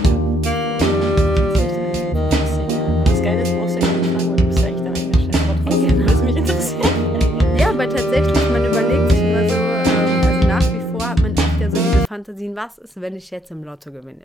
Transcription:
<<
  \new Staff \with { instrumentName = "Tine electric piano" } { \time 4/4 \key ees \major \tempo 4 = 80 <ees bes d' f' g'>4 <ees bes d' f' g'>4.~ <ees bes d' f' g'>16 r8. <ees bes d' f' g'>8 | <f c' ees' g' aes'>4 <f c' ees' g' bes'>4.~ <f c' ees' g' bes'>16 r8. <f c' ees' g' aes'>8 | <ees bes d' f' g'>4 <ees bes d' f' aes' bes'>4.~ <ees bes d' f' aes' bes'>16 r8. <ees bes d' f' bes'>8 | <f c' ees' g' aes'>4 <f c' ees' g' bes'>4.~ <f c' ees' g' bes'>16 r8. <f c' ees' g' bes'>8 | }
  \new Staff \with { instrumentName = "Tenor saxophone" } { \clef bass \time 4/4 \key ees \major r8 bes8 g4 f8. ees8. ees8 | f4 c2~ c8 r8 | r8 f16 ees4 f16 g2 | aes8 c'2 r4 bes8 | }
  \new Staff \with { instrumentName = "Fingered electric bass" } { \clef bass \time 4/4 \key ees \major ees,8. r16 f,8 ees,16 r4 ees,16 d,8 r16 e,16 | r4 g,8 r16 f,16 r8. f,16 ees,8 r16 d,16 | ees,8. r16 f,8 r16 ees,16 r8. ees,16 d,8 r16 e,16 | f,8. r16 g,8 r16 f,16 r8. f,16 ees,8 r16 d,16 | }
  \new DrumStaff \with { instrumentName = "Drums" } \drummode { \time 4/4 <hh bd>8 hh8 <hh sn>16 sn16 <hh bd>16 bd16 <hh bd>8 hh8 <hh sn>8 hh8 | <hh bd>8 hh8 <hh sn>16 sn16 hh16 bd16 <hh bd>8 hh16 bd16 <hh sn>8 hh16 bd16 | <hh bd>8 hh8 <hh sn>8 <hh bd>16 bd16 <hh bd>8 hh8 <hh sn>8 hh8 | <hh bd>8 hh8 <hh sn>16 sn16 <hh bd>16 bd16 <hh bd>8 hh16 bd16 <hh sn>8 hho16 bd16 | }
>>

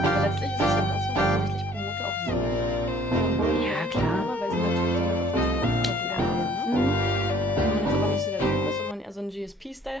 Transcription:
<<
  \new Staff \with { instrumentName = "Bandoneon" } { \time 4/4 \key g \minor \tempo 4 = 108 <d'' f'' g''>8 r8 <d'' f'' g''>8 r8 <d'' f'' g''>8 r4. | \key bes \major r1 | r1 | r1 | }
  \new Staff \with { instrumentName = "Violin" } { \time 4/4 \key g \minor g''2. f''4 | \key bes \major d''4 c''4 c''4 bes'4 | c''8. d''8. ees''8 f''4 g''4 | f''4 d''4 d''4 c''4 | }
  \new Staff \with { instrumentName = "String section" } { \time 4/4 \key g \minor <f' g' bes'>8 r8 <f' g' bes'>8 r8 <f' g' bes'>8 r4. | \key bes \major <c' f' bes'>4. <c' f' bes'>8 <ees' g' bes'>8 r8 <ees' g' bes'>8 r8 | <c' f' a'>4. <c' f' a'>8 <c' d' bes'>8 r8 <c' d' bes'>8 r8 | <bes f' g'>4. <bes f' g'>8 <c' ees' g'>8 r8 <c' ees' g'>8 r8 | }
  \new Staff \with { instrumentName = "Upright piano" } { \clef bass \time 4/4 \key g \minor <d f g>8 r8 <d f g>8 r8 <d f g>8 r4. | \key bes \major <bes,, bes, c f bes f'>4. <f,, f, c f bes f'>8 <ees, ees g bes g'>8 r8 <bes,, bes, ees g bes g'>8 r8 | <f, f a c' a'>4. <c, c f a c' a'>8 <bes,, bes, d bes c' f'>8 r8 <f,, f, d bes c' f'>8 r8 | <g,, g, d g bes f'>4. <d, d g bes f'>8 <g,, g, ees g c' g'>8 r8 <g,, g, ees g c' g'>8 r8 | }
  \new Staff \with { instrumentName = "Double bass" } { \clef bass \time 4/4 \key g \minor g,,8 r8 g,,8 r8 g,,8 r4. | \key bes \major bes,,4. f,,8 ees,8 r8 bes,,8 r8 | f,4. c,8 bes,,8 r8 f,,8 r8 | g,,4. d,8 g,,8 r8 g,,8 r8 | }
>>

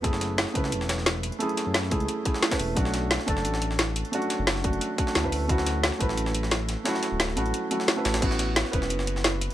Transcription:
<<
  \new Staff \with { instrumentName = "Felt piano" } { \time 4/4 \key d \lydian \tempo 4 = 176 <a cis' e' gis'>4. <a cis' e' b'>2~ <a cis' e' b'>8 | <a cis' e' gis'>4. <a cis' e' gis'>4 <a cis' e' gis'>8. <a cis' e' b'>8. | <a cis' d' fis'>4. <a cis' d' a'>2~ <a cis' d' a'>8 | <a cis' d' fis'>4. <a cis' d' fis'>4 <a cis' d' fis'>8. <a cis' e' b'>8. |
<a cis' e' fis'>4. <a cis' e' b'>2~ <a cis' e' b'>8 | <a cis' e' fis'>4. <a cis' e' fis'>4 <a cis' e' fis'>8. <a cis' e' b'>8. | <b cis' e' fis'>4. <b cis' e' b'>2~ <b cis' e' b'>8 | }
  \new Staff \with { instrumentName = "Analog synth bass" } { \clef bass \time 4/4 \key d \lydian fis,,4~ fis,,16 r16 cis,8 e,,4.~ e,,16 r16 | r8. fis,8. cis,8 r4. e,,8 | b,,4~ b,,16 r16 fis,,8 a,,4.~ a,,16 r16 | r8. fis,,8. fis,,8 r4 d,4 |
d,4~ d,16 r16 a,,8 a,,4.~ a,,16 r16 | r8. d,,8. a,,8 r4. a,,8 | a,,4~ a,,16 r16 e,,8 fis,,4.~ fis,,16 r16 | }
  \new DrumStaff \with { instrumentName = "Drums" } \drummode { \time 4/4 <hh bd>16 sn16 <hh sn>8 <hh sn>16 sn16 <hh bd>16 sn16 hh16 sn16 <hh sn>16 sn16 <hh sn>8 hh16 hh16 | hh16 hh16 <hh sn>8 <hh sn>16 sn16 <hh bd>16 hh16 hh8 <hh bd>16 sn16 <hh sn>16 <hh bd sn>16 <hh hho>8 | <hh bd>16 sn16 <hh sn>8 <hh sn>16 sn16 <hh bd>16 sn16 hh16 sn16 hh16 sn16 <hh sn>8 hh16 hh16 | hh16 hh16 <hh sn>8 <hh sn>16 sn16 <hh bd>16 hh16 hh8 <hh bd>16 sn16 <hh sn>16 bd16 <hh hho>8 |
<hh bd>16 sn16 <hh sn>8 <hh sn>16 sn16 <hh bd>16 sn16 hh16 sn16 hh16 sn16 <hh sn>8 <hh sn>8 | <hh sn>16 sn16 <hh sn>8 <hh sn>16 sn16 hh16 hh16 hh8 hh16 sn16 <hh sn>8 <hh sn>16 <hh sn>16 | <cymc hh bd>16 sn16 <hh sn>8 <hh sn>16 sn16 <hh bd>16 sn16 hh16 sn16 hh16 sn16 <hh sn>8 hh16 hh16 | }
>>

